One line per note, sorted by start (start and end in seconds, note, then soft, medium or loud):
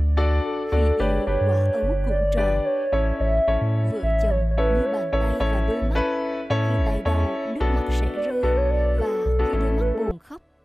0.00 0.40 D2 medium
0.17 0.61 D4 medium
0.17 0.61 F#4 medium
0.17 0.61 A4 medium
0.17 0.61 D5 loud
0.45 1.01 A4 medium
0.72 0.92 D2 loud
0.72 0.94 D4 medium
0.72 0.94 F#4 medium
0.72 0.94 A4 medium
0.72 0.94 D5 medium
1.00 1.19 G1 medium
1.00 1.22 D4 medium
1.00 1.22 G4 medium
1.00 1.22 B4 medium
1.00 2.09 C#5 loud
1.00 1.22 D5 medium
1.27 1.37 G1 medium
1.27 2.15 D4 medium
1.27 2.15 G4 medium
1.27 2.15 B4 medium
1.41 1.70 G2 medium
1.82 2.60 G1 medium
2.10 2.67 D5 loud
2.37 2.81 D4 medium
2.37 2.81 G4 medium
2.37 2.81 B4 medium
2.37 2.81 D5 medium
2.65 3.22 C#5 loud
2.92 3.12 A1 medium
2.92 3.36 C#4 medium
2.92 3.36 E4 medium
2.92 3.37 A4 medium
2.92 3.37 C#5 medium
3.20 3.39 A1 loud
3.20 3.75 E5 loud
3.47 3.57 A1 medium
3.47 4.35 C#4 medium
3.47 4.35 E4 medium
3.47 4.35 A4 medium
3.47 4.35 C#5 medium
3.61 3.90 A2 medium
4.03 4.80 A1 medium
4.03 4.32 E5 loud
4.30 4.50 C#5 loud
4.51 4.59 C#5 medium
4.57 5.01 C#4 medium
4.57 5.01 E4 medium
4.57 5.01 A4 medium
4.57 4.87 B4 medium
4.57 5.01 C#5 medium
4.85 5.27 C#5 medium
5.12 5.32 A1 medium
5.12 5.34 C#4 medium
5.12 5.34 E4 medium
5.12 5.35 A4 medium
5.12 5.35 C#5 medium
5.40 5.69 A1 loud
5.40 5.84 C#4 medium
5.40 5.84 E4 medium
5.40 5.84 A4 medium
5.40 5.84 C#5 loud
5.81 6.01 A1 medium
5.95 6.39 C#4 loud
5.95 6.39 E4 medium
5.95 6.39 A4 medium
5.95 6.39 B4 loud
6.50 6.79 A2 loud
6.50 6.94 C#4 medium
6.50 6.94 E4 medium
6.50 6.94 A4 medium
6.50 6.94 C#5 loud
6.78 6.97 F#1 loud
7.05 7.25 E2 medium
7.05 7.49 C#4 loud
7.05 7.49 E4 medium
7.05 7.49 A4 medium
7.05 7.49 C#5 loud
7.60 7.80 B1 loud
7.60 8.26 B3 medium
7.60 8.26 D4 medium
7.60 8.26 F#4 medium
7.60 8.26 A4 loud
7.88 8.07 B1 medium
8.16 8.31 D5 loud
8.29 8.58 B4 loud
8.43 9.01 B1 loud
8.43 9.19 B3 medium
8.43 9.19 D4 medium
8.43 9.19 F#4 medium
8.43 9.19 A4 medium
8.57 8.70 C#5 medium
8.71 8.99 D5 loud
8.98 9.82 A4 loud
9.25 9.45 B1 loud
9.39 9.50 B3 medium
9.39 9.50 D4 medium
9.39 9.50 F#4 medium
9.39 9.50 A4 medium
9.53 9.92 A1 loud
9.53 10.11 A3 medium
9.53 10.11 C#4 medium
9.53 10.11 E4 medium
9.53 10.11 A4 medium
9.81 9.94 B4 loud
9.94 10.11 A4 medium
10.08 10.11 A1 medium